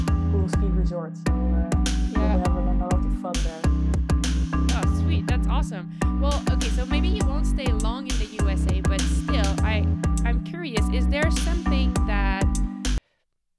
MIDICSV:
0, 0, Header, 1, 4, 480
1, 0, Start_track
1, 0, Key_signature, 1, "minor"
1, 0, Tempo, 594059
1, 62, Time_signature, 4, 2, 24, 8
1, 10487, End_track
2, 0, Start_track
2, 0, Title_t, "Marimba"
2, 0, Program_c, 0, 12
2, 60, Note_on_c, 0, 52, 91
2, 63, Note_on_c, 0, 55, 80
2, 65, Note_on_c, 0, 62, 102
2, 398, Note_off_c, 0, 52, 0
2, 399, Note_off_c, 0, 55, 0
2, 400, Note_off_c, 0, 62, 0
2, 426, Note_on_c, 0, 52, 72
2, 429, Note_on_c, 0, 55, 64
2, 432, Note_on_c, 0, 62, 84
2, 551, Note_off_c, 0, 52, 0
2, 553, Note_off_c, 0, 55, 0
2, 554, Note_off_c, 0, 62, 0
2, 1019, Note_on_c, 0, 54, 87
2, 1022, Note_on_c, 0, 59, 87
2, 1024, Note_on_c, 0, 62, 99
2, 1157, Note_off_c, 0, 54, 0
2, 1158, Note_off_c, 0, 59, 0
2, 1160, Note_off_c, 0, 62, 0
2, 1386, Note_on_c, 0, 54, 76
2, 1389, Note_on_c, 0, 59, 67
2, 1391, Note_on_c, 0, 62, 81
2, 1713, Note_off_c, 0, 54, 0
2, 1715, Note_off_c, 0, 59, 0
2, 1716, Note_off_c, 0, 62, 0
2, 1739, Note_on_c, 0, 54, 73
2, 1741, Note_on_c, 0, 59, 68
2, 1744, Note_on_c, 0, 62, 86
2, 1963, Note_off_c, 0, 54, 0
2, 1964, Note_off_c, 0, 59, 0
2, 1965, Note_off_c, 0, 62, 0
2, 1979, Note_on_c, 0, 55, 92
2, 1981, Note_on_c, 0, 59, 85
2, 1984, Note_on_c, 0, 62, 96
2, 2317, Note_off_c, 0, 55, 0
2, 2318, Note_off_c, 0, 59, 0
2, 2320, Note_off_c, 0, 62, 0
2, 2346, Note_on_c, 0, 55, 72
2, 2349, Note_on_c, 0, 59, 68
2, 2351, Note_on_c, 0, 62, 79
2, 2471, Note_off_c, 0, 55, 0
2, 2472, Note_off_c, 0, 59, 0
2, 2474, Note_off_c, 0, 62, 0
2, 2939, Note_on_c, 0, 52, 90
2, 2942, Note_on_c, 0, 60, 81
2, 2944, Note_on_c, 0, 62, 102
2, 3077, Note_off_c, 0, 52, 0
2, 3078, Note_off_c, 0, 60, 0
2, 3079, Note_off_c, 0, 62, 0
2, 3307, Note_on_c, 0, 52, 75
2, 3309, Note_on_c, 0, 60, 68
2, 3312, Note_on_c, 0, 62, 81
2, 3634, Note_off_c, 0, 52, 0
2, 3635, Note_off_c, 0, 60, 0
2, 3636, Note_off_c, 0, 62, 0
2, 3659, Note_on_c, 0, 52, 75
2, 3661, Note_on_c, 0, 60, 71
2, 3664, Note_on_c, 0, 62, 84
2, 3882, Note_off_c, 0, 52, 0
2, 3883, Note_off_c, 0, 60, 0
2, 3885, Note_off_c, 0, 62, 0
2, 3899, Note_on_c, 0, 52, 89
2, 3902, Note_on_c, 0, 55, 83
2, 3904, Note_on_c, 0, 62, 104
2, 4237, Note_off_c, 0, 52, 0
2, 4238, Note_off_c, 0, 55, 0
2, 4239, Note_off_c, 0, 62, 0
2, 4267, Note_on_c, 0, 52, 72
2, 4269, Note_on_c, 0, 55, 67
2, 4271, Note_on_c, 0, 62, 80
2, 4391, Note_off_c, 0, 52, 0
2, 4392, Note_off_c, 0, 55, 0
2, 4394, Note_off_c, 0, 62, 0
2, 4859, Note_on_c, 0, 54, 88
2, 4862, Note_on_c, 0, 59, 85
2, 4864, Note_on_c, 0, 62, 101
2, 4997, Note_off_c, 0, 54, 0
2, 4998, Note_off_c, 0, 59, 0
2, 5000, Note_off_c, 0, 62, 0
2, 5226, Note_on_c, 0, 54, 75
2, 5229, Note_on_c, 0, 59, 68
2, 5231, Note_on_c, 0, 62, 83
2, 5553, Note_off_c, 0, 54, 0
2, 5555, Note_off_c, 0, 59, 0
2, 5556, Note_off_c, 0, 62, 0
2, 5579, Note_on_c, 0, 54, 75
2, 5581, Note_on_c, 0, 59, 67
2, 5584, Note_on_c, 0, 62, 81
2, 5803, Note_off_c, 0, 54, 0
2, 5804, Note_off_c, 0, 59, 0
2, 5805, Note_off_c, 0, 62, 0
2, 5819, Note_on_c, 0, 55, 86
2, 5821, Note_on_c, 0, 59, 84
2, 5824, Note_on_c, 0, 62, 99
2, 6157, Note_off_c, 0, 55, 0
2, 6158, Note_off_c, 0, 59, 0
2, 6160, Note_off_c, 0, 62, 0
2, 6187, Note_on_c, 0, 55, 74
2, 6189, Note_on_c, 0, 59, 69
2, 6191, Note_on_c, 0, 62, 81
2, 6311, Note_off_c, 0, 55, 0
2, 6313, Note_off_c, 0, 59, 0
2, 6314, Note_off_c, 0, 62, 0
2, 6779, Note_on_c, 0, 52, 93
2, 6781, Note_on_c, 0, 60, 86
2, 6784, Note_on_c, 0, 62, 104
2, 6917, Note_off_c, 0, 52, 0
2, 6918, Note_off_c, 0, 60, 0
2, 6919, Note_off_c, 0, 62, 0
2, 7147, Note_on_c, 0, 52, 77
2, 7149, Note_on_c, 0, 60, 70
2, 7152, Note_on_c, 0, 62, 86
2, 7474, Note_off_c, 0, 52, 0
2, 7475, Note_off_c, 0, 60, 0
2, 7476, Note_off_c, 0, 62, 0
2, 7500, Note_on_c, 0, 52, 74
2, 7502, Note_on_c, 0, 60, 70
2, 7505, Note_on_c, 0, 62, 84
2, 7723, Note_off_c, 0, 52, 0
2, 7724, Note_off_c, 0, 60, 0
2, 7725, Note_off_c, 0, 62, 0
2, 7739, Note_on_c, 0, 52, 89
2, 7742, Note_on_c, 0, 55, 81
2, 7744, Note_on_c, 0, 62, 95
2, 8077, Note_off_c, 0, 52, 0
2, 8078, Note_off_c, 0, 55, 0
2, 8080, Note_off_c, 0, 62, 0
2, 8107, Note_on_c, 0, 52, 69
2, 8109, Note_on_c, 0, 55, 68
2, 8111, Note_on_c, 0, 62, 81
2, 8231, Note_off_c, 0, 52, 0
2, 8232, Note_off_c, 0, 55, 0
2, 8234, Note_off_c, 0, 62, 0
2, 8699, Note_on_c, 0, 54, 91
2, 8702, Note_on_c, 0, 59, 82
2, 8704, Note_on_c, 0, 62, 105
2, 8837, Note_off_c, 0, 54, 0
2, 8838, Note_off_c, 0, 59, 0
2, 8840, Note_off_c, 0, 62, 0
2, 9067, Note_on_c, 0, 54, 75
2, 9069, Note_on_c, 0, 59, 68
2, 9072, Note_on_c, 0, 62, 87
2, 9394, Note_off_c, 0, 54, 0
2, 9395, Note_off_c, 0, 59, 0
2, 9396, Note_off_c, 0, 62, 0
2, 9419, Note_on_c, 0, 54, 75
2, 9422, Note_on_c, 0, 59, 67
2, 9424, Note_on_c, 0, 62, 84
2, 9643, Note_off_c, 0, 54, 0
2, 9644, Note_off_c, 0, 59, 0
2, 9645, Note_off_c, 0, 62, 0
2, 9659, Note_on_c, 0, 55, 93
2, 9661, Note_on_c, 0, 59, 80
2, 9664, Note_on_c, 0, 62, 101
2, 9997, Note_off_c, 0, 55, 0
2, 9998, Note_off_c, 0, 59, 0
2, 10000, Note_off_c, 0, 62, 0
2, 10026, Note_on_c, 0, 55, 76
2, 10028, Note_on_c, 0, 59, 67
2, 10031, Note_on_c, 0, 62, 77
2, 10151, Note_off_c, 0, 55, 0
2, 10152, Note_off_c, 0, 59, 0
2, 10153, Note_off_c, 0, 62, 0
2, 10487, End_track
3, 0, Start_track
3, 0, Title_t, "Sub bass"
3, 0, Program_c, 1, 38
3, 62, Note_on_c, 1, 40, 101
3, 346, Note_off_c, 1, 40, 0
3, 431, Note_on_c, 1, 33, 93
3, 703, Note_off_c, 1, 33, 0
3, 1022, Note_on_c, 1, 35, 104
3, 1305, Note_off_c, 1, 35, 0
3, 1390, Note_on_c, 1, 33, 84
3, 1662, Note_off_c, 1, 33, 0
3, 1742, Note_on_c, 1, 35, 93
3, 1927, Note_off_c, 1, 35, 0
3, 1982, Note_on_c, 1, 31, 103
3, 2266, Note_off_c, 1, 31, 0
3, 2351, Note_on_c, 1, 30, 98
3, 2536, Note_off_c, 1, 30, 0
3, 2702, Note_on_c, 1, 31, 91
3, 2800, Note_off_c, 1, 31, 0
3, 2942, Note_on_c, 1, 36, 103
3, 3226, Note_off_c, 1, 36, 0
3, 3310, Note_on_c, 1, 35, 80
3, 3582, Note_off_c, 1, 35, 0
3, 3663, Note_on_c, 1, 36, 95
3, 3848, Note_off_c, 1, 36, 0
3, 3902, Note_on_c, 1, 40, 106
3, 4186, Note_off_c, 1, 40, 0
3, 4271, Note_on_c, 1, 33, 90
3, 4542, Note_off_c, 1, 33, 0
3, 4863, Note_on_c, 1, 35, 105
3, 5146, Note_off_c, 1, 35, 0
3, 5231, Note_on_c, 1, 33, 85
3, 5502, Note_off_c, 1, 33, 0
3, 5582, Note_on_c, 1, 35, 96
3, 5767, Note_off_c, 1, 35, 0
3, 5822, Note_on_c, 1, 31, 103
3, 6105, Note_off_c, 1, 31, 0
3, 6191, Note_on_c, 1, 30, 101
3, 6375, Note_off_c, 1, 30, 0
3, 6542, Note_on_c, 1, 31, 89
3, 6640, Note_off_c, 1, 31, 0
3, 6782, Note_on_c, 1, 36, 105
3, 7066, Note_off_c, 1, 36, 0
3, 7150, Note_on_c, 1, 35, 83
3, 7422, Note_off_c, 1, 35, 0
3, 7502, Note_on_c, 1, 36, 92
3, 7687, Note_off_c, 1, 36, 0
3, 7742, Note_on_c, 1, 40, 100
3, 8025, Note_off_c, 1, 40, 0
3, 8111, Note_on_c, 1, 33, 94
3, 8383, Note_off_c, 1, 33, 0
3, 8702, Note_on_c, 1, 35, 100
3, 8986, Note_off_c, 1, 35, 0
3, 9070, Note_on_c, 1, 33, 85
3, 9342, Note_off_c, 1, 33, 0
3, 9422, Note_on_c, 1, 35, 91
3, 9607, Note_off_c, 1, 35, 0
3, 9662, Note_on_c, 1, 31, 109
3, 9945, Note_off_c, 1, 31, 0
3, 10030, Note_on_c, 1, 30, 100
3, 10215, Note_off_c, 1, 30, 0
3, 10382, Note_on_c, 1, 31, 89
3, 10480, Note_off_c, 1, 31, 0
3, 10487, End_track
4, 0, Start_track
4, 0, Title_t, "Drums"
4, 62, Note_on_c, 9, 36, 120
4, 143, Note_off_c, 9, 36, 0
4, 431, Note_on_c, 9, 36, 97
4, 512, Note_off_c, 9, 36, 0
4, 1022, Note_on_c, 9, 36, 91
4, 1103, Note_off_c, 9, 36, 0
4, 1390, Note_on_c, 9, 36, 97
4, 1471, Note_off_c, 9, 36, 0
4, 1503, Note_on_c, 9, 38, 106
4, 1584, Note_off_c, 9, 38, 0
4, 1982, Note_on_c, 9, 36, 121
4, 2063, Note_off_c, 9, 36, 0
4, 2351, Note_on_c, 9, 36, 97
4, 2432, Note_off_c, 9, 36, 0
4, 2703, Note_on_c, 9, 38, 98
4, 2783, Note_off_c, 9, 38, 0
4, 2942, Note_on_c, 9, 36, 86
4, 3023, Note_off_c, 9, 36, 0
4, 3181, Note_on_c, 9, 36, 88
4, 3262, Note_off_c, 9, 36, 0
4, 3310, Note_on_c, 9, 36, 94
4, 3391, Note_off_c, 9, 36, 0
4, 3423, Note_on_c, 9, 38, 103
4, 3504, Note_off_c, 9, 38, 0
4, 3788, Note_on_c, 9, 38, 60
4, 3869, Note_off_c, 9, 38, 0
4, 3902, Note_on_c, 9, 36, 117
4, 3983, Note_off_c, 9, 36, 0
4, 4271, Note_on_c, 9, 36, 98
4, 4352, Note_off_c, 9, 36, 0
4, 4862, Note_on_c, 9, 36, 87
4, 4943, Note_off_c, 9, 36, 0
4, 5101, Note_on_c, 9, 38, 71
4, 5182, Note_off_c, 9, 38, 0
4, 5230, Note_on_c, 9, 36, 91
4, 5311, Note_off_c, 9, 36, 0
4, 5343, Note_on_c, 9, 38, 104
4, 5424, Note_off_c, 9, 38, 0
4, 5822, Note_on_c, 9, 36, 122
4, 5822, Note_on_c, 9, 42, 80
4, 5903, Note_off_c, 9, 36, 0
4, 5903, Note_off_c, 9, 42, 0
4, 6191, Note_on_c, 9, 36, 97
4, 6272, Note_off_c, 9, 36, 0
4, 6302, Note_on_c, 9, 42, 68
4, 6382, Note_off_c, 9, 42, 0
4, 6542, Note_on_c, 9, 38, 106
4, 6623, Note_off_c, 9, 38, 0
4, 6782, Note_on_c, 9, 36, 92
4, 6783, Note_on_c, 9, 42, 72
4, 6863, Note_off_c, 9, 36, 0
4, 6864, Note_off_c, 9, 42, 0
4, 7021, Note_on_c, 9, 36, 87
4, 7102, Note_off_c, 9, 36, 0
4, 7150, Note_on_c, 9, 36, 94
4, 7231, Note_off_c, 9, 36, 0
4, 7262, Note_on_c, 9, 42, 71
4, 7264, Note_on_c, 9, 38, 104
4, 7342, Note_off_c, 9, 42, 0
4, 7345, Note_off_c, 9, 38, 0
4, 7628, Note_on_c, 9, 38, 63
4, 7709, Note_off_c, 9, 38, 0
4, 7742, Note_on_c, 9, 36, 121
4, 7742, Note_on_c, 9, 42, 78
4, 7822, Note_off_c, 9, 42, 0
4, 7823, Note_off_c, 9, 36, 0
4, 8111, Note_on_c, 9, 36, 95
4, 8191, Note_off_c, 9, 36, 0
4, 8221, Note_on_c, 9, 42, 67
4, 8302, Note_off_c, 9, 42, 0
4, 8702, Note_on_c, 9, 36, 90
4, 8703, Note_on_c, 9, 42, 72
4, 8783, Note_off_c, 9, 36, 0
4, 8784, Note_off_c, 9, 42, 0
4, 9070, Note_on_c, 9, 36, 96
4, 9151, Note_off_c, 9, 36, 0
4, 9181, Note_on_c, 9, 42, 72
4, 9183, Note_on_c, 9, 38, 105
4, 9261, Note_off_c, 9, 42, 0
4, 9264, Note_off_c, 9, 38, 0
4, 9661, Note_on_c, 9, 42, 82
4, 9662, Note_on_c, 9, 36, 123
4, 9742, Note_off_c, 9, 36, 0
4, 9742, Note_off_c, 9, 42, 0
4, 10030, Note_on_c, 9, 36, 100
4, 10111, Note_off_c, 9, 36, 0
4, 10141, Note_on_c, 9, 42, 71
4, 10221, Note_off_c, 9, 42, 0
4, 10381, Note_on_c, 9, 38, 102
4, 10462, Note_off_c, 9, 38, 0
4, 10487, End_track
0, 0, End_of_file